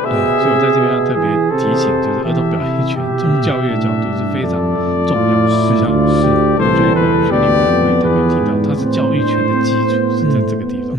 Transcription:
<<
  \new Staff \with { instrumentName = "Trumpet" } { \time 3/4 \key d \minor \tempo 4 = 82 e''4. r8 c''4 | e''4 e''2 | d''2 d''4 | \key a \minor c''8 b'8 d''4 b'8 r8 |
c''2~ c''8 r8 | }
  \new Staff \with { instrumentName = "Flugelhorn" } { \time 3/4 \key d \minor gis'4. gis'8 a'4 | g'8 e'8 g'4 d'4 | a'4 f'8 e'8 f'8 g'8 | \key a \minor a'4 g'4 gis'8 r8 |
c''2~ c''8 r8 | }
  \new Staff \with { instrumentName = "Euphonium" } { \time 3/4 \key d \minor b,8 c8 b,8 e8 c4 | r2. | r2. | \key a \minor e4 b2 |
c'8 d'8 c'8 b8 a8 b8 | }
  \new Staff \with { instrumentName = "Tuba" } { \clef bass \time 3/4 \key d \minor r2. | e8 c8 b,4 a,8 g,8 | f,8 f,8 a,4 d,4 | \key a \minor c,8 e,8 d,8 f,8 e,8 gis,8 |
a,2~ a,8 r8 | }
>>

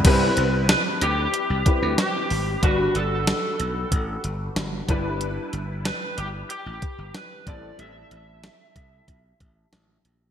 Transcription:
<<
  \new Staff \with { instrumentName = "Lead electric guitar" } { \time 4/4 \key c \lydian \tempo 4 = 93 r4 b'8 g'4. g'4 | fis'8 a'2 r4. | r4 b'8 g'8 g'4 b'8 d''8 | e''2.~ e''8 r8 | }
  \new Staff \with { instrumentName = "Grand piano" } { \time 4/4 \key c \lydian <g c' e' b'>2~ <g c' e' b'>8 <g c' e' b'>4. | <g d' fis' b'>2.~ <g d' fis' b'>8 <g d' e' b'>8~ | <g d' e' b'>2.~ <g d' e' b'>8 <g c' e' a'>8~ | <g c' e' a'>2.~ <g c' e' a'>8 r8 | }
  \new Staff \with { instrumentName = "Slap bass" } { \clef bass \time 4/4 \key c \lydian c,8 c,8. r16 d,8 r16 c,16 r16 d,16 r8 gis,,8 | g,,8 g,,8. r16 b,,8 a,,8 g,,8 g,,8 g,,8~ | g,,8 g,,8. r16 g,,8 r16 a,,16 r16 g,,16 r8 a,,8 | a,,8 a,,8. r16 c,8 b,,8 a,,8 a,,8 ais,,8 | }
  \new DrumStaff \with { instrumentName = "Drums" } \drummode { \time 4/4 <cymc hh bd>8 hh8 <hh sn>8 hh8 hh8 <hh bd>8 <hh sn>8 hho8 | <hh bd>8 hh8 <hh sn>8 hh8 <hh bd>8 hh8 <hh sn>8 <hh bd>8 | hh8 hh8 <hh sn>8 hh8 hh8 <hh bd>8 <hh sn>8 <hh bd>8 | hh8 hh8 <hh sn>8 <hh bd>8 <hh bd>8 <hh bd>8 <hh sn>8 hh8 | }
>>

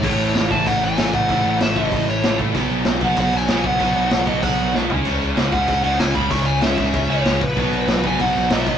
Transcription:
<<
  \new Staff \with { instrumentName = "Lead electric guitar" } { \time 4/4 \key a \lydian \tempo 4 = 191 cis''4. a''8 fis''8 gis''4 fis''8~ | fis''4 e''8 dis''4 cis''4 r8 | r4. fis''8 fis''8 gis''4 fis''8~ | fis''4. dis''8 fis''4 r4 |
r4. fis''4 fis''8 gis''8 b''8 | cis'''8 gis''8 e''4. cis''4 b'8~ | b'4. gis''8 fis''4 dis''16 e''16 dis''8 | }
  \new Staff \with { instrumentName = "Distorted electric guitar" } { \clef bass \time 4/4 \key a \lydian <a, e a>2.~ <a, e a>8 <a, e a>8 | <a, e a>2.~ <a, e a>8 <a, e a>8 | <b, fis b>2.~ <b, fis b>8 <b, fis b>8 | <b, fis b>2.~ <b, fis b>8 <cis gis cis'>8~ |
<cis gis cis'>2. <cis gis cis'>8 <cis gis cis'>8~ | <cis gis cis'>2. <cis gis cis'>8 r8 | <b, fis b>2.~ <b, fis b>8 <b, fis b>8 | }
  \new Staff \with { instrumentName = "Distorted electric guitar" } { \clef bass \time 4/4 \key a \lydian <a, e a>4. <a, e a>4. <a, e a>4 | <a, e a>4. <a, e a>4. <a, e a>4 | <b, fis b>4. <b, fis b>4. <b, fis b>4 | <b, fis b>4. <b, fis b>4. <b, fis b>8 <cis gis cis'>8~ |
<cis gis cis'>4 <cis gis cis'>4. <cis gis cis'>4 <cis gis cis'>8~ | <cis gis cis'>4 <cis gis cis'>4. <cis gis cis'>4 r8 | <b, fis b>4. <b, fis b>4. <b, fis b>4 | }
  \new Staff \with { instrumentName = "Overdriven electric guitar" } { \clef bass \time 4/4 \key a \lydian <a, e a>4. <a, e a>4. <a, e a>4 | <a, e a>4. <a, e a>4. <a, e a>4 | <b, fis b>4. <b, fis b>4. <b, fis b>4 | <b, fis b>4. <b, fis b>4. <b, fis b>8 <cis gis cis'>8~ |
<cis gis cis'>4 <cis gis cis'>4. <cis gis cis'>4 <cis gis cis'>8~ | <cis gis cis'>4 <cis gis cis'>4. <cis gis cis'>4 r8 | <b, fis b>4. <b, fis b>4. <b, fis b>4 | }
  \new Staff \with { instrumentName = "Picked electric bass" } { \clef bass \time 4/4 \key a \lydian a,,8 a,,8 a,,8 a,,8 a,,8 a,,8 a,,8 a,,8 | a,,8 a,,8 a,,8 a,,8 a,,8 a,,8 a,,8 a,,8 | b,,8 b,,8 b,,8 b,,8 b,,8 b,,8 b,,8 b,,8 | b,,8 b,,8 b,,8 b,,8 b,,8 b,,8 b,,8 cis,8 |
cis,8 cis,8 cis,8 cis,8 cis,8 cis,8 cis,8 cis,8 | cis,8 cis,8 cis,8 cis,8 cis,8 cis,8 cis,8 ais,,8 | b,,8 b,,8 b,,8 b,,8 b,,8 b,,8 b,,8 b,,8 | }
  \new DrumStaff \with { instrumentName = "Drums" } \drummode { \time 4/4 <cymc bd>8 cymc8 <cymc sn>8 <cymc bd>8 <cymc bd>8 cymc8 <cymc sn>8 <cymc bd>8 | <cymc bd>8 cymc8 <cymc sn>8 <cymc bd>8 <cymc bd>8 cymc8 <cymc sn>8 <cymc bd>8 | <cymc bd>8 cymc8 <cymc sn>8 <cymc bd>8 <cymc bd>8 cymc8 <cymc sn>8 <cymc bd>8 | <cymc bd>8 cymc8 <cymc sn>8 <cymc bd>8 <cymc bd>8 cymc8 sn8 tomfh8 |
cymc8 cymc8 <cymc sn>8 <cymc bd>8 <cymc bd>8 cymc8 <cymc sn>8 <cymc bd>8 | <cymc bd>8 cymc8 <cymc sn>8 <cymc bd>8 <cymc bd>8 cymc8 <cymc sn>8 <cymc bd>8 | <cymc bd>8 cymc8 <cymc sn>8 <cymc bd>8 <cymc bd>8 cymc8 <cymc sn>8 <cymc bd>8 | }
>>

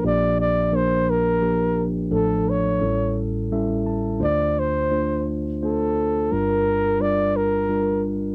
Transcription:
<<
  \new Staff \with { instrumentName = "Flugelhorn" } { \time 3/4 \key d \minor \tempo 4 = 86 d''8 d''8 c''8 bes'4 r8 | a'8 cis''4 r4. | d''8 c''4 r8 a'4 | bes'4 d''8 bes'4 r8 | }
  \new Staff \with { instrumentName = "Tine electric piano" } { \time 3/4 \key d \minor <f bes d' g'>8 r8 <f bes d' bes'>8 r8 <f bes d' g'>8 r8 | <f a d' a'>8 r8 <g cis' e' a'>8 r8 <g cis' e' a' e''>8 a''8 | <a d' f' c''>8 r8 <a d' f' c''>8 r8 <a d' f' c''>8 r8 | <g d' f' bes'>8 r8 <g d' f' bes'>8 r8 <g d' f' bes'>8 r8 | }
  \new Staff \with { instrumentName = "Tine electric piano" } { \clef bass \time 3/4 \key d \minor <bes,, bes,>2. | <a,, a,>4 <a,, a,>2 | <d, d>2. | <g,, g,>2. | }
>>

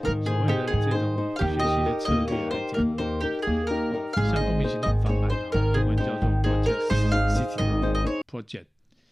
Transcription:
<<
  \new Staff \with { instrumentName = "Mandolin" } { \time 6/8 \key aes \major \tempo 4. = 88 bes'8 aes'8 g'8 aes'8 c''4 | f''8 ees''4 ees''8 des''8 c''8 | bes'8 c''8 g'8 aes'8 bes'4 | f''8 ees''4 ees''8 des''8 c''8 |
bes'8 aes'8 g'4 aes'8 bes'8 | c''8 f''4 ees''8. ees''16 des''8 | }
  \new Staff \with { instrumentName = "Nylon-string guitar" } { \time 6/8 \key aes \major <ees ees' aes' c''>8 <ees' aes' c''>8 <ees' aes' c''>8 ees8 <ees' aes' c''>8 <ees' aes' c''>8 | ees8 <ees' g' bes'>8 <ees' g' bes'>8 bes8 <ees' g' bes'>8 <ees' g' bes'>8 | bes8 <ees' g' bes'>8 <ees' g' bes'>8 bes8 <ees' g' bes'>8 <ees' g' bes'>8 | aes8 <ees' aes' c''>8 <ees' aes' c''>8 ees8 <ees' aes' c''>8 <ees' aes' c''>8 |
ees8 <ees' aes' c''>8 <aes ees' c''>8 ees8 <ees' aes' c''>8 <ees' aes' c''>8 | aes8 <ees' aes' c''>8 <ees' aes' c''>8 ees8 <ees' aes' c''>8 <ees' aes' c''>8 | }
  \new Staff \with { instrumentName = "Mandolin" } { \time 6/8 \key aes \major f'4 ees'2 | g'2.~ | g'2~ g'8 r8 | aes'2.~ |
aes'2. | ees'2. | }
  \new Staff \with { instrumentName = "Upright bass" } { \clef bass \time 6/8 \key aes \major aes,4. aes,4. | ees,4. ees,4. | ees,4. ees,4. | aes,,4. aes,,4. |
aes,,4. aes,,4. | aes,,4. aes,,4. | }
>>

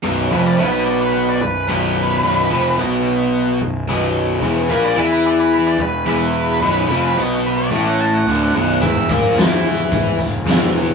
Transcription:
<<
  \new Staff \with { instrumentName = "Lead electric guitar" } { \time 4/4 \key e \major \tempo 4 = 109 r8 b'16 d''16 b'16 b'16 d''16 b'16 b'16 d''16 b'8 b'4~ | b'4 r2. | r8 b'16 d''16 b'16 b'16 d''16 b'16 b'16 d''16 b'8 b'4~ | b'4 r8 b'16 d''8 fis''16 a''16 fis''4~ fis''16 |
e''8 r2. r8 | }
  \new Staff \with { instrumentName = "Overdriven electric guitar" } { \clef bass \time 4/4 \key e \major <b,, b,>8 <f, f>8 <b, b>4. b,,8 <b,, b,>4 | <b,, b,>8 <f, f>8 <b, b>4. b,,8 <b,, b,>4 | <e, e>8 <ais, ais>8 <e e'>4. e,8 <e, e>4 | <b,, b,>8 <eis, eis>8 <b, b>4 <a, a>4 <d, d>8 <b,, b,>8 |
<e, e>8 <ais, ais>8 <e e'>4. e,8 <e, e>4 | }
  \new Staff \with { instrumentName = "Picked electric bass" } { \clef bass \time 4/4 \key e \major b,,,8 f,,8 b,,4. b,,,8 b,,,4 | b,,,8 f,,8 b,,4. b,,,8 b,,,4 | e,,8 ais,,8 e,4. e,,8 e,,4 | b,,,8 eis,,8 b,,4 a,,4 d,,8 b,,,8 |
e,,8 ais,,8 e,4. e,,8 e,,4 | }
  \new DrumStaff \with { instrumentName = "Drums" } \drummode { \time 4/4 r4 r4 r4 r4 | r4 r4 r4 r4 | r4 r4 r4 r4 | r4 r4 r4 r4 |
<hh bd>8 <hh bd>8 <hh sn>8 hh8 <hh bd>8 hh8 <hh sn>8 hh8 | }
>>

